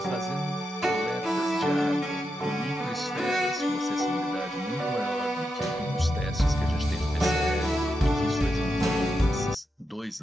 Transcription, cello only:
\new Staff \with { instrumentName = "Cello" } { \time 4/4 \key d \major \tempo 4 = 76 r4 fis'8 e'8 d'8 cis'8 cis'8 b8 | fis'8 d'4 cis'8 b4. r8 | r4 fis'8 e'8 d'8 cis'4 b8 | }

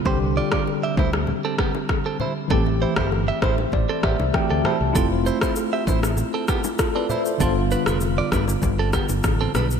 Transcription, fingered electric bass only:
\new Staff \with { instrumentName = "Fingered electric bass" } { \clef bass \time 4/4 \key c \major \tempo 4 = 98 c,8. r8. d,8. r4. r16 | a,,8. g,,8. a,,8 a,,16 r16 a,,16 c,16 r16 d,16 r16 c,16 | f,,8. r8. a,,8. r4. r16 | g,,8. f,,8. g,,8 g,,8. g,,16 a,,8 b,,8 | }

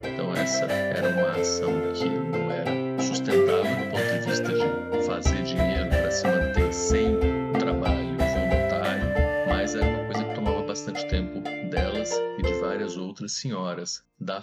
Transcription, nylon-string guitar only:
\new Staff \with { instrumentName = "Nylon-string guitar" } { \time 2/4 \key c \mixolydian \tempo 4 = 92 c8 <g c' e'>8 g,8 <g c' e'>8 | f,8 <a c' f'>8 c8 <a c' f'>8 | c8 <g c' e'>8 g,8 <g c' e'>8 | bes,8 <bes d' f'>8 f,8 <bes d' f'>8 |
c8 <g c' e'>8 g,8 <g c' e'>8 | f,8 <a c' f'>8 c8 <a c' f'>8 | c8 <g c' e'>8 g,8 <g c' e'>8 | d8 <a d' f'>8 a,8 <a d' f'>8 |
d4 <a d' f'>4 | f4 <c' f' a'>4 | }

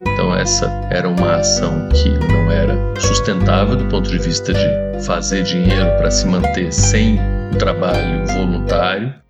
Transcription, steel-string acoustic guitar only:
\new Staff \with { instrumentName = "Steel-string acoustic guitar" } { \time 12/8 \key g \mixolydian \tempo 4. = 54 << { r8 f'8 f'8 f'8 b8 b'4 f'8 b'8 f'8 b8 b'8 | r8 f'8 b'8 f'8 b8 b'4 f'8 b'8 f'8 b8 b'8 | } \\ { g,4. g4. g,4. g4. | g,4. g4. g,4. g4. | } >> }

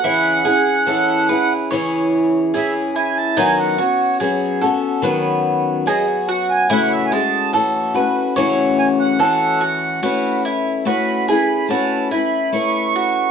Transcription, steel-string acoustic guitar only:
\new Staff \with { instrumentName = "Steel-string acoustic guitar" } { \time 4/4 \key a \lydian \tempo 4 = 72 <cis e cis' e' gis'>8 <cis' e' gis'>8 <e cis' e' gis'>8 <cis' e' gis'>8 <cis e cis' e' gis'>4 <e cis' e' gis'>4 | <dis fis b cis' fis'>8 <b cis' fis'>8 <fis b cis' fis'>8 <b cis' fis'>8 <dis fis b cis' fis'>4 <fis b cis' fis'>4 | <cis e a cis' fis'>8 <a cis' fis'>8 <e a cis' fis'>8 <a cis' fis'>8 <cis e a cis' fis'>4 <e a cis' fis'>4 | <a cis' e' b'>4 <a cis' e' b'>8 <cis' e' b'>8 <a cis' e' b'>8 <cis' e' b'>8 <a cis' e' b'>4 | }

